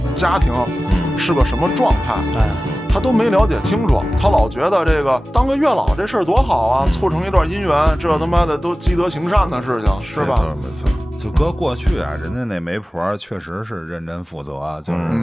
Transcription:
Already playing: tonewheel organ A3 B3 D4
0.00 grand piano D3, violin section C#4 C#5, clean electric guitar D5
0.04 grand piano A3 C#4, clean electric guitar F#4 A4, violin section D5, closed hi-hat
0.09 violin section D4
0.16 fingered electric bass D2, grand piano B2, violin section E4 E5, clean electric guitar F#4 A4 D5, open hi-hat
0.25 grand piano D3, violin section F#4 F#5
0.29 grand piano A3 C#4, violin section G#4 G#5, muted clean electric guitar stroke, closed hi-hat
0.40 fingered electric bass E2, grand piano E3, tonewheel organ E3 D4 F#4 A4, violin section A4 A5, muted clean electric guitar stroke, kick, closed hi-hat
0.54 clean electric guitar F#4 A4 D5, closed hi-hat
0.66 fingered electric bass E3, grand piano A3 D4, clean electric guitar F#4 A4 D5, open hi-hat
0.79 fingered electric bass E3, muted clean electric guitar stroke, closed hi-hat
0.91 fingered electric bass E2, muted clean electric guitar stroke, kick, snare
1.03 grand piano F#3 A3 D4, muted clean electric guitar stroke, closed hi-hat
1.15 grand piano E3, fingered electric bass E3, open hi-hat
1.27 fingered electric bass E3, grand piano F#3 A3 D4, muted clean electric guitar stroke, closed hi-hat
1.41 fingered electric bass B1, kick, closed hi-hat
1.53 muted clean electric guitar stroke, closed hi-hat
1.64 fingered electric bass E3, grand piano F#3 A3 D4, clean electric guitar F#4 A4 D5, open hi-hat
1.77 muted clean electric guitar stroke, closed hi-hat
1.90 fingered electric bass E2, clean electric guitar F#4 A4 D5, kick, snare
2.02 muted clean electric guitar stroke, closed hi-hat
2.14 fingered electric bass D2, grand piano F#3 A3 D4, muted clean electric guitar stroke, open hi-hat
2.27 clean electric guitar F#4 A4 D5, closed hi-hat
2.40 fingered electric bass E2, grand piano E3, muted clean electric guitar stroke, kick, closed hi-hat
2.52 clean electric guitar F#4 A4 E5, closed hi-hat
2.64 fingered electric bass E3, grand piano A3 D4, clean electric guitar F#4 A4 D5, open hi-hat
2.77 fingered electric bass E3, muted clean electric guitar stroke, closed hi-hat
2.89 fingered electric bass E2, muted clean electric guitar stroke, kick, snare
3.02 grand piano F#3 A3 D4, muted clean electric guitar stroke, closed hi-hat
3.13 fingered electric bass E3, grand piano E3, open hi-hat
3.26 fingered electric bass E3, grand piano F#3 A3 D4, muted clean electric guitar stroke, closed hi-hat
3.39 fingered electric bass B1, muted clean electric guitar stroke, kick, high tom
3.51 clean electric guitar F#4 A4 D5
3.64 fingered electric bass E3, grand piano F#3 A3 D4, clean electric guitar F#4 A4 D5, mid tom
3.76 muted clean electric guitar stroke, mid tom
3.88 fingered electric bass F#1, muted clean electric guitar stroke, kick, mid tom
4.00 grand piano F#3 A3 D4, clean electric guitar F#4 A4 D5
4.13 fingered electric bass G#1, grand piano E3, clean electric guitar F#4 A4 D5, floor tom
4.25 grand piano F#3 A3 D4, muted clean electric guitar stroke, floor tom
4.38 tonewheel organ A2 E3 C#4 G#4, kick, closed hi-hat
4.52 closed hi-hat
4.76 closed hi-hat
4.88 kick, snare
5.01 closed hi-hat
5.25 closed hi-hat
5.37 kick, closed hi-hat
5.50 closed hi-hat
5.75 closed hi-hat
5.88 kick, snare
6.00 closed hi-hat
6.25 closed hi-hat
6.35 tonewheel organ D2 B2 E4 F#4, kick, closed hi-hat
6.50 closed hi-hat
6.63 open hi-hat
6.74 closed hi-hat
6.86 kick, snare
7.00 closed hi-hat
7.12 open hi-hat
7.24 closed hi-hat
7.36 kick, closed hi-hat
7.49 closed hi-hat
7.61 open hi-hat
7.75 closed hi-hat
7.87 kick, snare
7.99 closed hi-hat
8.10 open hi-hat
8.24 closed hi-hat
8.36 tonewheel organ A2 E3 C#4 G#4, kick, closed hi-hat
8.50 closed hi-hat
8.62 open hi-hat
8.74 closed hi-hat
8.87 kick, snare
9.00 closed hi-hat
9.12 open hi-hat
9.24 snare, closed hi-hat
9.36 kick, closed hi-hat
9.48 closed hi-hat
9.61 open hi-hat
9.74 closed hi-hat
9.86 kick, snare
9.98 closed hi-hat
10.10 open hi-hat
10.24 closed hi-hat
10.36 tonewheel organ D2 B2 E4 F#4, kick, closed hi-hat
10.50 closed hi-hat
10.62 open hi-hat
10.74 closed hi-hat
10.86 kick, snare
11.00 closed hi-hat
11.12 open hi-hat
11.24 closed hi-hat
11.37 kick, closed hi-hat
11.49 closed hi-hat
11.62 open hi-hat
11.75 closed hi-hat
11.87 kick, snare
11.99 closed hi-hat
12.11 open hi-hat
12.25 closed hi-hat

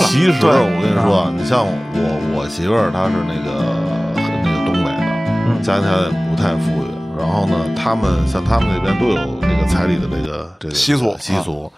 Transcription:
0.00 steel-string acoustic guitar F3 G3 C4 F4, clean electric guitar G4
0.13 steel-string acoustic guitar G3 C4 F4
0.28 clean electric guitar F4
0.53 steel-string acoustic guitar F3 G3 C4 F4, clean electric guitar D4
0.82 steel-string acoustic guitar C3 F3 G3 C4 F4
1.10 steel-string acoustic guitar F3 G3 C4 F4
1.23 steel-string acoustic guitar G3 C4 F4
1.38 steel-string acoustic guitar D3 A3 D4 F4
1.64 steel-string acoustic guitar D3 A3 D4
1.68 steel-string acoustic guitar F4
1.94 steel-string acoustic guitar D3 A3 D4 F4
2.21 steel-string acoustic guitar D3 A3 D4 F4
2.35 steel-string acoustic guitar A3 D4 F4
2.77 steel-string acoustic guitar D3 A3 D4 F4
3.04 steel-string acoustic guitar D3 A3 D4 F4
3.32 steel-string acoustic guitar D3 A3 D4 F4
3.45 steel-string acoustic guitar A3 D4 F4
3.58 steel-string acoustic guitar A2 E3 A3 C#4 E4
3.85 steel-string acoustic guitar E3 A3 C#4 E4
4.15 steel-string acoustic guitar A2 E3 A3 C#4 E4, clean electric guitar A4
4.43 steel-string acoustic guitar E3 A3 C#4 E4, clean electric guitar G4
4.56 steel-string acoustic guitar A3 C#4 E4
4.74 clean electric guitar A4
4.97 steel-string acoustic guitar E3 A3 C#4 E4
5.02 clean electric guitar E4
5.25 steel-string acoustic guitar A2 E3 A3 C#4 E4
5.52 steel-string acoustic guitar E3 A#3 E4 G4
5.67 steel-string acoustic guitar A#3 E4 G4
5.81 steel-string acoustic guitar E3 A#3 E4 G4
6.09 steel-string acoustic guitar E3 A#3 E4 G4
6.37 steel-string acoustic guitar E3 A#3 E4 G4
6.64 steel-string acoustic guitar E3 A#3 E4 G4
6.78 steel-string acoustic guitar A#3 E4 G4
7.19 steel-string acoustic guitar E3 A#3 E4 G4
7.47 steel-string acoustic guitar E3 A#3 E4 G4
7.74 steel-string acoustic guitar E3 A#3 E4 G4
7.89 steel-string acoustic guitar A#3 E4 G4
8.02 upright bass C2, steel-string acoustic guitar C3 F3 G3 C4 F4
8.29 steel-string acoustic guitar F3 G3 C4 F4
8.45 upright bass C2
8.57 upright bass G1, steel-string acoustic guitar C3 F3 G3 C4 F4, clean electric guitar A4
8.85 upright bass A#1, steel-string acoustic guitar F3 G3 C4 F4, clean electric guitar G4
9.00 steel-string acoustic guitar G3 C4 F4
9.16 clean electric guitar F4
9.41 upright bass C2, steel-string acoustic guitar F3 G3 C4 F4, clean electric guitar D4
9.69 upright bass E2, steel-string acoustic guitar C3 F3 G3 C4 F4
9.97 upright bass C2, steel-string acoustic guitar F3 G3 C4 F4
10.10 steel-string acoustic guitar G3 C4 F4

